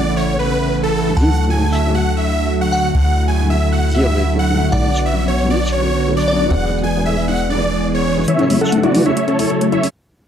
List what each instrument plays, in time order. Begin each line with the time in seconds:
Already playing: analog synth bass A1, supersaw synth D5, synth bell F#5
0.06 analog synth pad C#3 E3 A3 E4
0.17 supersaw synth C#5
0.39 analog synth pad C#3 E3 A3 E4, supersaw synth B4
0.61 analog synth pad C#3 E3 A3 E4
0.72 analog synth pad C#3 E3 A3 E4
0.83 supersaw synth A4
0.94 analog synth pad C#3 E3 A3 E4
1.17 analog synth bass D2, analog synth pad D3 F#3 A3 F#4, supersaw synth F#5, synth bell A5
1.39 analog synth pad D3 F#3 A3 F#4
1.50 supersaw synth G#5
1.61 analog synth pad D3 F#3 A3 F#4
1.72 supersaw synth E5
1.83 analog synth pad D3 F#3 A3 F#4
1.95 supersaw synth F#5
2.17 analog synth pad D3 F#3 A3 F#4, supersaw synth E5
2.39 analog synth pad D3 F#3 A3 F#4
2.50 analog synth pad D3 F#3 A3 F#4
2.61 supersaw synth F#5
2.72 analog synth pad D3 F#3 A3 F#4, synth bell F#5
2.94 analog synth bass D2, analog synth pad D3 F#3 A3 E4, supersaw synth F#5
3.17 analog synth pad D3 F#3 A3 E4
3.28 supersaw synth G#5
3.39 analog synth pad D3 F#3 A3 E4
3.50 supersaw synth E5
3.61 analog synth pad D3 F#3 A3 E4
3.72 supersaw synth F#5
3.94 analog synth pad D3 F#3 A3 E4, supersaw synth E5
4.17 analog synth pad D3 F#3 A3 E4
4.28 analog synth pad D3 F#3 A3 E4
4.39 supersaw synth F#5
4.50 analog synth pad D3 F#3 A3 E4
4.72 analog synth bass B1, analog synth pad D3 F#3 B3 F#4, supersaw synth D5, synth bell F#5
4.94 analog synth pad D3 F#3 B3 F#4
5.06 supersaw synth E5
5.17 analog synth pad D3 F#3 B3 F#4
5.28 supersaw synth C#5
5.39 analog synth pad D3 F#3 B3 F#4
5.50 supersaw synth D5
5.72 analog synth pad D3 F#3 B3 F#4, supersaw synth C#5
5.95 analog synth pad D3 F#3 B3 F#4
6.06 analog synth pad D3 F#3 B3 F#4
6.17 supersaw synth D5
6.28 analog synth pad D3 F#3 B3 F#4, synth bell D5
6.50 analog synth bass E1, analog synth pad E3 G#3 B3 G#4, supersaw synth F#5
6.72 analog synth pad E3 G#3 B3 G#4
6.83 supersaw synth G#5
6.94 analog synth pad E3 G#3 B3 G#4
7.06 supersaw synth E5
7.17 analog synth pad E3 G#3 B3 G#4
7.28 supersaw synth F#5
7.50 analog synth pad E3 G#3 B3 G#4, supersaw synth D5
7.72 analog synth pad E3 G#3 B3 G#4
7.83 analog synth pad E3 G#3 B3 G#4
7.95 supersaw synth C#5
8.05 analog synth pad E3 G#3 B3 G#4
8.28 analog synth pad C#3 F#3 A3 E4, synth pluck E3, supersaw synth C#5 E5, grand piano E5, closed hi-hat
8.39 analog synth bass F#1, synth pluck C#4, closed hi-hat
8.50 analog synth bass F#2, analog synth pad C#3 F#3 A3 E4, synth pluck A3, open hi-hat
8.61 analog synth bass F#1, synth pluck A4, supersaw synth A4 F#5, grand piano F#5, closed hi-hat
8.72 analog synth pad C#3 F#3 A3 E4, synth pluck A3, closed hi-hat
8.83 analog synth bass F#1, synth pluck E4, supersaw synth F#4 D5, grand piano D5, closed hi-hat
8.94 analog synth bass F#2, analog synth pad C#3 F#3 A3 E4, synth pluck A3, open hi-hat
9.06 analog synth bass F#1, synth pluck E4, supersaw synth C#5 E5, grand piano E5, closed hi-hat
9.17 synth pluck A3, closed hi-hat
9.28 analog synth bass F#1, analog synth pad C#3 F#3 A3 E4, synth pluck C#4, supersaw synth A4 C#5, grand piano C#5, closed hi-hat
9.39 analog synth bass F#1, synth pluck E4, open hi-hat
9.50 analog synth bass F#1, analog synth pad C#3 F#3 A3 E4, synth pluck A4, closed hi-hat
9.61 analog synth pad C#3 F#3 A3 E4, synth pluck A3, closed hi-hat
9.72 analog synth bass F#1, synth pluck E4, supersaw synth C#5 E5, grand piano E5, closed hi-hat
9.83 analog synth bass F#1, analog synth pad C#3 F#3 A3 E4, synth pluck C#4, open hi-hat